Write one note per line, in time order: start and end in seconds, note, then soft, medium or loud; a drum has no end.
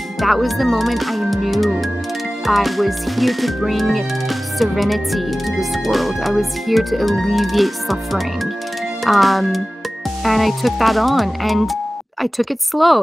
0.00 0.15 F3 medium
0.00 0.18 F3 medium
0.00 0.16 G3 medium
0.00 0.15 G#3 medium
0.00 0.16 C4 medium
0.00 0.17 C5 medium
0.00 0.15 G#5 loud
0.00 0.18 G#5 medium
0.00 0.17 C7 medium
0.17 0.52 A#1 loud
0.17 3.43 F3 medium
0.17 3.43 A#3 medium
0.17 3.45 A#3 medium
0.17 3.44 D4 medium
0.17 3.45 D4 medium
0.17 3.45 F4 medium
0.17 3.44 A#4 medium
0.17 3.45 D5 medium
0.17 0.49 G6 loud
0.17 closed hi-hat medium
0.40 1.38 A#5 medium
0.51 0.60 A#2 loud
0.51 0.59 G#6 medium
0.51 closed hi-hat medium
0.60 0.93 A#1 loud
0.60 0.79 A#6 medium
0.81 0.99 G#6 medium
0.81 closed hi-hat medium
0.86 closed hi-hat medium
0.92 1.01 C2 loud
0.92 closed hi-hat medium
0.96 closed hi-hat soft
1.01 1.20 G6 medium
1.01 snare loud
1.01 clap medium
1.01 closed hi-hat medium
1.22 1.61 G6 medium
1.33 1.52 A#1 loud
1.33 closed hi-hat medium
1.53 2.02 F2 loud
1.53 closed hi-hat medium
1.63 1.81 A#6 medium
1.63 closed hi-hat medium
1.83 2.13 G#6 loud
1.83 closed hi-hat medium
2.04 3.03 F5 medium
2.04 closed hi-hat soft
2.10 closed hi-hat medium
2.15 2.24 A#6 medium
2.15 closed hi-hat medium
2.20 closed hi-hat medium
2.25 2.43 C7 medium
2.45 2.65 A#1 loud
2.45 2.64 A#6 medium
2.45 cross-stick medium
2.45 closed hi-hat medium
2.56 closed hi-hat medium
2.66 2.84 G#6 medium
2.66 snare loud
2.66 clap medium
2.66 closed hi-hat medium
2.86 3.08 A#1 loud
2.86 3.25 G#6 medium
2.97 closed hi-hat medium
3.07 3.26 A#2 loud
3.07 snare medium
3.18 snare medium
3.27 3.46 A#6 medium
3.27 snare loud
3.27 closed hi-hat medium
3.38 snare loud
3.46 3.81 C2 loud
3.46 5.11 C3 medium
3.46 4.68 D#3 medium
3.46 4.68 G3 medium
3.46 6.73 C4 medium
3.46 4.69 C4 medium
3.46 5.11 D#4 medium
3.46 5.11 G4 medium
3.46 4.69 G4 medium
3.46 4.70 C5 medium
3.46 3.77 G6 loud
3.46 closed hi-hat medium
3.69 4.67 G5 medium
3.79 3.89 A#1 loud
3.79 3.88 G#6 medium
3.79 closed hi-hat medium
3.89 4.32 C3 loud
3.89 4.07 A#6 medium
4.10 4.28 G#6 medium
4.10 closed hi-hat medium
4.15 closed hi-hat medium
4.20 closed hi-hat medium
4.25 closed hi-hat soft
4.30 4.60 G2 loud
4.30 4.49 G6 medium
4.30 snare loud
4.30 clap medium
4.30 closed hi-hat medium
4.51 4.89 G6 medium
4.62 4.81 D#2 loud
4.62 closed hi-hat medium
4.70 5.12 D#3 medium
4.70 5.12 G3 medium
4.70 5.11 C4 medium
4.70 5.12 G4 medium
4.70 5.12 C5 medium
4.82 5.04 D#2 loud
4.82 closed hi-hat medium
4.92 5.10 A#6 medium
4.92 closed hi-hat medium
5.03 5.12 G2 loud
5.11 5.45 F1 loud
5.11 6.73 F3 medium
5.11 6.75 F3 medium
5.11 6.74 G3 medium
5.11 6.73 G#3 medium
5.11 6.73 C4 medium
5.11 6.75 F4 medium
5.11 6.74 C5 medium
5.11 6.75 G#5 medium
5.11 5.42 G#6 loud
5.11 closed hi-hat medium
5.33 6.73 G#5 medium
5.33 closed hi-hat soft
5.40 5.60 F2 loud
5.40 closed hi-hat medium
5.44 5.52 A#6 medium
5.44 closed hi-hat medium
5.53 5.72 C7 medium
5.59 5.73 F1 loud
5.74 6.07 F1 loud
5.74 5.92 A#6 medium
5.74 closed hi-hat medium
5.85 closed hi-hat medium
5.94 6.13 G#6 medium
5.94 snare loud
5.94 clap loud
5.94 closed hi-hat medium
6.05 6.15 D#1 loud
6.15 6.48 F1 loud
6.15 6.54 G#6 medium
6.26 closed hi-hat medium
6.47 6.56 G#1 loud
6.56 6.75 C7 medium
6.56 open hi-hat medium
6.75 7.10 A#1 loud
6.75 10.01 F3 medium
6.75 10.01 A#3 medium
6.75 10.02 A#3 medium
6.75 10.01 D4 medium
6.75 10.02 D4 medium
6.75 10.02 F4 medium
6.75 10.02 A#4 medium
6.75 10.02 D5 medium
6.75 7.06 G6 loud
6.75 closed hi-hat medium
6.97 7.96 A#5 medium
7.08 7.17 A#2 loud
7.08 7.17 G#6 medium
7.08 closed hi-hat medium
7.18 7.51 A#1 loud
7.18 7.36 A#6 medium
7.38 7.57 G#6 medium
7.38 closed hi-hat medium
7.44 closed hi-hat medium
7.49 7.58 C2 loud
7.49 closed hi-hat medium
7.54 closed hi-hat soft
7.59 7.77 G6 medium
7.59 snare loud
7.59 clap medium
7.59 closed hi-hat medium
7.80 8.18 G6 medium
7.90 8.10 A#1 loud
7.90 closed hi-hat medium
8.11 8.40 F2 loud
8.11 closed hi-hat medium
8.20 8.39 A#6 medium
8.20 closed hi-hat medium
8.41 8.70 G#6 loud
8.41 closed hi-hat medium
8.62 9.60 F5 medium
8.62 closed hi-hat soft
8.67 closed hi-hat medium
8.72 8.81 A#6 medium
8.72 closed hi-hat medium
8.77 closed hi-hat medium
8.82 9.00 C7 medium
9.03 9.21 A#6 medium
9.03 cross-stick medium
9.03 closed hi-hat medium
9.13 closed hi-hat medium
9.23 9.42 G#6 medium
9.23 snare loud
9.23 clap medium
9.23 closed hi-hat medium
9.44 9.82 G#6 medium
9.55 closed hi-hat medium
9.85 10.03 A#6 medium
9.85 cross-stick loud
9.85 closed hi-hat medium
10.05 10.27 C2 loud
10.05 10.35 G5 medium
10.05 closed hi-hat medium
10.05 downlifter medium
10.26 10.36 A#1 loud
10.37 10.46 D#2 loud
10.37 10.46 G#5 medium
10.46 10.66 C3 loud
10.46 10.65 A#5 medium
10.67 11.10 C2 loud
10.67 10.85 G#5 medium
10.67 closed hi-hat medium
10.87 11.06 G5 medium
10.87 snare loud
10.87 clap medium
10.87 closed hi-hat medium
11.08 11.19 G3 loud
11.08 11.47 G5 medium
11.08 closed hi-hat medium
11.19 11.62 D#2 loud
11.19 closed hi-hat medium
11.49 11.68 A#5 medium
11.49 closed hi-hat medium
11.60 11.69 A#1 loud
11.70 11.99 G#5 loud
11.70 closed hi-hat medium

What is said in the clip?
that was the moment I knew I was here to bring serenity to this world. I was here to alleviate suffering. Um, and I took that on and I took it slow.